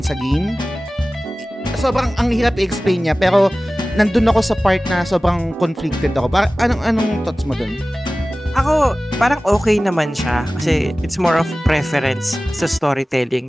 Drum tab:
HH |xxx-x-x-xxx-x-xx|x-x-x-xxx-xxxxxx|xxx-x-x-xxx-x-xx|x-x-x-xxx-xxxxxx|
SD |----o--o----o---|----o-------o---|----o-------o---|----o-------o---|
FT |----------------|----------------|----------------|----------------|
BD |o-o----o-----o-o|o-o----o-----o-o|o-o----o-----o-o|o-o----o-----o-o|

HH |xxx-x-x-xxx-x---|x-x-xxx-x-x-x-x-|
SD |----o--o----o-o-|----o-------oo--|
FT |---------------o|----------------|
BD |o-o----o-----o--|o-o----o-----o-o|